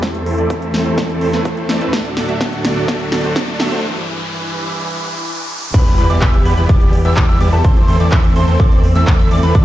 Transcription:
Already playing: E2, riser
0.02 C3 E3 A3 C4 E4 A4, kick, snare, closed hi-hat
0.15 closed hi-hat
0.26 A3 C4 E4 A4 C5, open hi-hat
0.38 A3 C4 E4 A4 D5, closed hi-hat
0.50 A3 C4 E4 A4 E5, kick, closed hi-hat
0.62 closed hi-hat
0.74 A3 C4 E4 A4 C5, snare, open hi-hat
0.86 A3 C4 E4 A4 C5, closed hi-hat
0.98 A3 C4, kick, snare, closed hi-hat
1.09 closed hi-hat
1.21 A3 C4 E4 A4 C5, open hi-hat
1.33 A3 C4 E4 A4 B4, snare, closed hi-hat
1.45 C4 E4, kick, closed hi-hat
1.57 closed hi-hat
1.69 A3 C4 E4 A4 D5, snare, open hi-hat
1.81 A3 C4 E4 A4 B4, closed hi-hat
1.93 D2 A2 F#3 A3 D4 F#4 A4 D5, kick, snare, closed hi-hat
2.05 closed hi-hat
2.17 A3 D4 F#4 A4 D5, snare, open hi-hat
2.29 A3 D4 F#4 A4 E5, closed hi-hat
2.40 A3 D4 F#4 A4 F#5, kick, snare, closed hi-hat
2.53 closed hi-hat
2.64 A3 D4 F#4 A4 D5, snare, open hi-hat
2.76 A3 D4 F#4 A4 D5, closed hi-hat
2.88 A3 D4 F#4 A4 E5, kick, snare, closed hi-hat
3.00 closed hi-hat
3.12 A3 D4 F#4 A4 D5, snare, open hi-hat
3.24 A3 D4 F#4 A4 C5, closed hi-hat
3.36 A3 D4 F#4, kick, snare, closed hi-hat
3.48 closed hi-hat
3.60 A3 D4 F#4 A4 E5, snare, open hi-hat
3.72 A3 D4 F#4 A4 C5, closed hi-hat
3.83 C2 G2 E3
5.74 E2 E3 G3 B3 E4 G4 B4 B5, kick, closed hi-hat, crash, impact
5.86 closed hi-hat
5.98 E2 G3 B3 E4 G4 B4 B5, open hi-hat
6.10 E2 G3 B3 E4 G4 D5 D6, closed hi-hat
6.21 E2 G3 B3 E4 G4 E6, kick, clap, closed hi-hat
6.34 closed hi-hat
6.45 E2 G3 B3 E4 G4 B4 B5, open hi-hat
6.57 E2 G3 B3 E4 G4 B4 B5, closed hi-hat
6.69 E2 G3 B3 E4 G4 D6, kick, closed hi-hat
6.81 closed hi-hat
6.93 open hi-hat
7.05 E2 G3 B3 E4 G4 E5 E6, closed hi-hat
7.17 E2 G3 B3 E4 G4 D5 D6, kick, clap, closed hi-hat
7.29 E2 G3 B3 E4 G4 E5 E6
7.41 E2 G3 B3 E4 G4 D5 D6, open hi-hat
7.53 E2 G3 B3 E4 G4 A4 A5, closed hi-hat
7.64 E2 A3 C4 A4 C6, kick, closed hi-hat
7.76 closed hi-hat
7.88 E2 A3 C4 E4 A4 C5 C6, open hi-hat
8.00 E2 A3 C4 E4 A4 D5 D6, closed hi-hat
8.12 E2 A3 C4 E4 A4 E5 E6, kick, clap, closed hi-hat
8.24 closed hi-hat
8.36 E2 A3 C4 E4 A4 C5 C6, open hi-hat
8.48 E2 A3 C4 E4 A4 C5 C6, closed hi-hat
8.60 E2 A3 C4 E4 A4 D6, kick, closed hi-hat
8.72 closed hi-hat
8.84 open hi-hat
8.95 E2 A3 C4 E4 A4 E5 E6, closed hi-hat
9.07 E2 A3 C4 E4 A4 D5 D6, kick, clap, closed hi-hat
9.19 E2 A3 C4 E4 A4 E5 E6, closed hi-hat
9.31 E2 A3 C4 E4 A4 D5 D6, open hi-hat
9.43 E2 A3 C4 E4 A4 B4 B5, closed hi-hat
9.55 D2 D3 D4 F#4 D6, kick, closed hi-hat

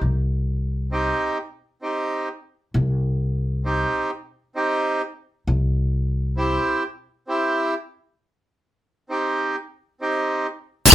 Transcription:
0.01 C2
0.91 C4 D#4 G4
1.82 C4 D#4 G4
2.74 C2
3.64 C4 D#4 G4
4.55 C4 D#4 G4
5.47 C2
6.37 C4 E4 G4
7.28 C4 E4 G4
9.09 C4 D#4 G4
10.01 C4 D#4 G4
10.92 closed hi-hat

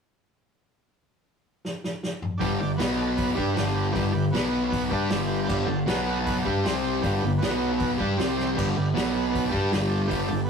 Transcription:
1.65 snare
1.84 snare
2.03 snare
2.22 mid tom
2.38 G2 D3 G3 D4 G4 B4, kick, open hi-hat
2.42 G1
2.59 G1 G2 D3 D4 G4 D5
2.77 B1 B2 F#3 B3 F#4 B4, snare, open hi-hat
2.81 B3
2.95 B3 F#4 A4
3.16 B3 F#4 B4, kick, open hi-hat
3.34 G3 D4 G4 B4, kick
3.38 G2
3.53 G1 G2 D3 G3, snare, open hi-hat
3.74 D4 G4 B4
3.92 G1 G2 D3 G3 D4 G4 B4, kick, open hi-hat
4.12 G1 G2 D3 D4 G4 B4
4.31 B1 B2 F#3 B3 F#4 B4, snare, open hi-hat
4.47 B3 F#4 B4
4.68 B3 F#4 B4
4.73 kick, open hi-hat
4.89 G2 G3 D4 G4 B4, kick
5.10 G1 G2 D3 G3, snare, open hi-hat
5.25 D4 G4 B4
5.44 D4 G4 B4
5.49 G1 G2 D3 G3, kick, crash
5.64 G1 G2 D4 G4 A4
5.68 D3
5.86 B1 B2 F#3 B3 F#4 B4, snare, open hi-hat
6.05 B3 F#4 B4
6.25 B3 F#4 B4, kick, open hi-hat
6.42 G3 D4 G4 B4, kick
6.46 G2 G4
6.63 C2 C3 G3 C4 G4 C5, snare, open hi-hat
6.83 C4 G4 C5
7.00 G1 G2 D3 D4 G4 B4, kick, open hi-hat
7.05 G3
7.17 D4 G4 B4
7.22 G1 G2 D3
7.38 B2 B3 F#4 B4
7.42 B1 F#3 B3, snare, open hi-hat
7.58 B3 F#4 B4
7.78 B3 F#4 B4, kick, open hi-hat
7.98 G2 G3 D4 G4 B4, kick
8.17 C2 C3 G3 C4 G4 C5, snare, open hi-hat
8.37 C4 G4 C5, snare
8.54 G1 G2 D3 G3 D4 G4 B4, kick
8.59 crash
8.76 G1 G2 D3 D4 G4 B4
8.94 B1 B2 F#3 B3 F#4 B4, snare, open hi-hat
9.11 B3 F#4 B4
9.29 B3 F#4 B4
9.35 kick, open hi-hat
9.47 G3 D4 G4 B4
9.51 G2 D4 G4, kick
9.72 G1 G2 D3 G3, snare, open hi-hat
9.86 D4 G4 A4
10.05 G2 D4 G4 B4
10.09 G1 D3 G3, kick, open hi-hat
10.25 G2 D4 G4 A4
10.30 G1 D3
10.44 B3 F#4 B4

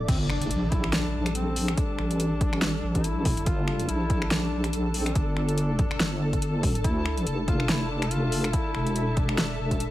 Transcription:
0.08 G1 G3 C4 D4 A4, kick, closed hi-hat, crash, impact
0.29 D4, finger snap
0.41 closed hi-hat
0.51 A#1, closed hi-hat
0.72 E4, kick, closed hi-hat
0.84 finger snap
0.93 D4, snare, closed hi-hat
1.26 finger snap, closed hi-hat
1.35 C4, closed hi-hat
1.56 open hi-hat
1.68 finger snap, closed hi-hat
1.77 D4, kick, closed hi-hat
1.99 A1, finger snap
2.11 closed hi-hat
2.20 closed hi-hat
2.41 kick, closed hi-hat
2.53 finger snap
2.62 snare, closed hi-hat
2.83 A1
2.95 kick, closed hi-hat
3.04 E4, closed hi-hat
3.25 kick, open hi-hat
3.37 closed hi-hat
3.46 G1 F4, kick, closed hi-hat
3.68 finger snap
3.79 closed hi-hat
3.89 A#1 E4, closed hi-hat
4.10 kick, closed hi-hat
4.22 finger snap
4.31 D4, snare, closed hi-hat
4.64 finger snap, closed hi-hat
4.73 closed hi-hat
4.94 C4, open hi-hat
5.06 finger snap, closed hi-hat
5.15 G1 D4, kick, closed hi-hat
5.37 D4, finger snap
5.49 closed hi-hat
5.58 closed hi-hat
5.79 kick, closed hi-hat
5.91 finger snap
6.00 G1, snare, closed hi-hat
6.33 kick, closed hi-hat
6.42 closed hi-hat
6.63 kick, open hi-hat
6.75 closed hi-hat
6.84 D2 E4 E5, kick, closed hi-hat
7.06 finger snap
7.17 closed hi-hat
7.27 F1, closed hi-hat
7.48 F4, kick, closed hi-hat
7.60 finger snap
7.69 E4, snare, closed hi-hat
7.90 D4
8.02 finger snap, closed hi-hat
8.11 F4, closed hi-hat
8.32 open hi-hat
8.44 finger snap, closed hi-hat
8.53 E4, kick, closed hi-hat
8.75 E1, finger snap
8.87 closed hi-hat
8.96 closed hi-hat
9.17 D4, kick, closed hi-hat
9.29 finger snap
9.38 snare, closed hi-hat
9.59 E1
9.71 kick, closed hi-hat
9.80 closed hi-hat

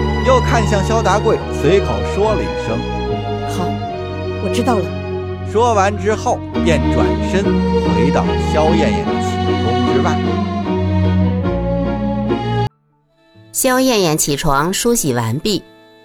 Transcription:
Already playing: D2 D3 F#4 G#4 A#4 B5
0.26 F4
0.64 F#4 G#4 A#4 A#5
1.02 F4
1.40 D#2 D#3 F#4 A#4 D#5
1.81 A#4
2.26 B1 B2 D#4 B4 G#5
2.67 G#4
3.10 G#1 G#2 D4 A#4 F5
3.92 F#1 F#2 D#4 F#4 A#4 D#5
4.76 G#4
5.20 F#4
5.64 F4
6.09 D#4
6.52 D#2 A#3 D#4 F#4 A#4
6.98 G#3 D#4 F#4 A#4
7.43 D#2 F#3 D#4 F#4 A#4
7.85 F3 D#4 F#4 A#4
8.24 D#2 F#3 D#4 F#4 G#4 A#4
8.64 G#3 D#4 F#4 A#4
9.04 F#2 A#3 D#4 F#4 A#4
9.46 B3 D#4 F#4 A#4
9.87 F#2 A#3 D#4 F#4 A#4
10.25 G#3 D#4 F4 F#4 A#4
10.64 F#2 F#3 D#4 F#4 A#4
11.04 D#4 F#4 A#4
11.24 B3
11.42 A#1 F3 C#4 F4 A#4
11.84 G#3 C#4 F4 A#4
12.28 A#1 A#3 C#4 F4 G#4 A#4

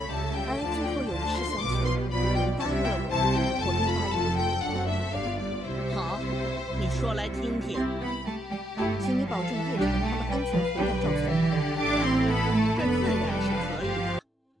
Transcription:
Already playing: A3 A4
0.10 C#2 C#3 G3 G4 E5 A5
0.23 A3 A4
0.35 G3 G4 G5
0.49 A3 A4
0.59 D2 D3 F3 F4 D5 A5
0.74 A3 D4
0.84 F3 F4 G5
0.99 A3 D4
1.09 D2 D3 F3 F4 C5 A5
1.24 A3 D4
1.35 F3 F4 C6
1.49 A3 D4
1.60 B1 B2 F3 F4 B4 D6
1.74 G3 G4
1.85 F3 F4 C6
1.99 G3 G4
2.11 B1 B2 F3 F4 D5 B5
2.24 G3 G4
2.35 F3 F4 G5
2.49 G3 G4
2.60 C2 C3 E3 E4 E5 A5
2.73 G3 G4
2.85 E3 E4 G5
2.98 G3 G4
3.10 C2 C3 E3 E4 C5 A5
3.25 G3 G4
3.36 E3 E4 G5
3.50 G3 G4
3.60 F1 F2 A3 F4 A4 A5
3.75 F3 A4
3.88 A3 F4 B5
4.00 F3 A4
4.11 F1 F2 A3 F4 A5
4.26 F3 A4
4.37 A3 F4 G5
4.51 F3 A4
4.61 F#1 F#2 A3 D4 F#5
4.76 C4 F#4
4.87 A3 D4 E5
5.00 C4 F#4
5.11 G1 G2 G3 D4 D5 F5
5.26 B3 F4
5.39 G3 D4 D5
5.52 B3 F4
5.64 C2 C3 G3 E4 C5 E5
5.79 C4 G4
5.93 G3 E4
6.06 C4 G4
6.18 C2 C3 G3 E4
6.32 C4 G4
6.45 G3 E4
6.57 C4 G4
6.70 C2 C3 G3 E4
6.84 C4 G4
6.96 G3 E4
7.09 C4 G4
7.23 C2 C3 G3 E4
7.36 C4 G4
7.50 G3 E4
7.63 C4 G4
7.74 C2 C4 E4 G4 C6
8.01 B3 B5
8.26 A3 G4 A5
8.50 G3 G5
8.76 G1 A3 E4 G4 A5
9.02 G3 G5
9.27 F3 A4 F5
9.52 E3 E5
9.77 B1 G3 D4 G4 G5
10.03 A3 A5
10.29 G3 B4 G5
10.53 F3 F5
10.78 B1 G3 D4 G4 G5
11.04 D3 D5
11.28 E3 G4 E5
11.53 D3 D5
11.78 A1 D4 E4 A4 D6
12.04 C4 C6
12.28 B3 A4 B5
12.54 A3 A5
12.78 F1 B3 D4 A4 B4 B5
13.05 A3 A5
13.29 G3 A4 B4 G5
13.54 F3 F5
13.80 G1 F3 G4 C5 F5

